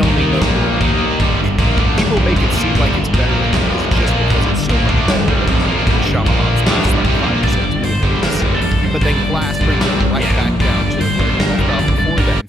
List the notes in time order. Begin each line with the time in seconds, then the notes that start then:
0.03 D#2 D#3 A#3 D#4, kick, crash
0.40 A#1 A#2 F3 A#3, kick, snare, crash
0.80 D#2 D#3 A#3 D#4, kick, crash
1.20 G1 G2 D3 G3, kick, crash
1.39 G1 G2 D3
1.58 A#1 A#2 F3 A#3, kick, crash
1.77 D2 D3 A3 D4, kick
1.97 G1 G2 D3, snare, crash
2.16 G1 G2 D3 G3, kick
2.36 F1 F2 C3 F3, kick, crash
2.55 A#1 A#2 F3 A#3
2.75 G1 G2 D3 G3, kick, crash
2.94 G1 G2 D3
3.13 A#1 A#2 F3 A#3, kick, crash
3.53 F1 F2 C3 F3, kick, snare, crash
3.91 A#1 A#2 F3 A#3, kick, crash
4.30 G1 G2 D3 G3, kick, crash
4.49 G1 G2 D3
4.69 A#1 A#2 F3 A#3, kick, crash
4.89 D2 D3 A3 D4, kick
5.08 G1 G2 D3, snare, crash
5.27 G1 G2 D3 G3, kick
5.47 F1 F2 C3 F3, kick, crash
5.59 snare
5.66 A#1 A#2 F3 A#3
5.85 G1 G2 D3 G3, kick, crash
6.06 G1 G2 D3
6.24 A#1 A#2 F3 A#3, kick, crash
6.64 D2 D3 A3 D4, snare, crash
6.85 G1 G2 D3 G3, kick
7.03 C2 C3 G3 C4, kick, crash
7.22 A#1 A#2 F3 A#3
7.43 G1 G2 D3 G3 D5, kick, open hi-hat
7.63 G1 G2 D3
7.82 G1 G2 D3 C5, open hi-hat
8.02 G1 G2 D3 G3, kick
8.22 G1 G2 D3 A#4, snare, open hi-hat
8.41 G1 G2 D3 G3, kick
8.55 A4
8.61 F2 G2 D3, open hi-hat
8.72 kick
8.81 F1 G2 D3 C5
9.01 G1 G2 D3 G3 D5, kick, open hi-hat
9.21 G1 G2 D3
9.41 G1 G2 D3, open hi-hat
9.60 A#1 G2 D3 G3, kick
9.79 C2 C3 G3 C4, snare, open hi-hat
10.00 C2 C3 G3, kick
10.20 A#1 A#2 F3 A#3, open hi-hat
10.30 kick
10.40 F1 A#2 F3
10.59 G1 G2 D3 G3 D5, kick, open hi-hat
10.80 G1 G2 D3
10.99 G1 G2 D3 C5, open hi-hat
11.17 G1 G2 D3 G3, kick
11.38 G1 G2 D3 A#4, snare, open hi-hat
11.58 G1 G2 D3 G3, kick
11.68 D5
11.77 F2 G2 D3, open hi-hat
11.88 kick
11.97 F1 G2 D3 D5
12.17 G1 G2 D3 G3 A#4, kick, open hi-hat
12.37 G1 G2 D3